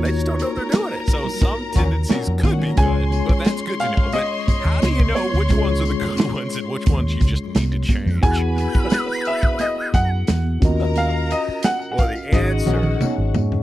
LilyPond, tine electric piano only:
\new Staff \with { instrumentName = "Tine electric piano" } { \time 4/4 \key des \major \tempo 4 = 88 <bes ees' f' ges' des''>2.~ <bes ees' f' ges' des''>8 r8 | <aes des' f' aes' des''>1 | <aes des' f' aes' des''>1 | <b e' fis' gis' fis''>2.~ <b e' fis' gis' fis''>8 <des' f' ges' bes' ees''>8~ |
<des' f' ges' bes' ees''>2 <des' ees' ges' aes' ees''>2 | }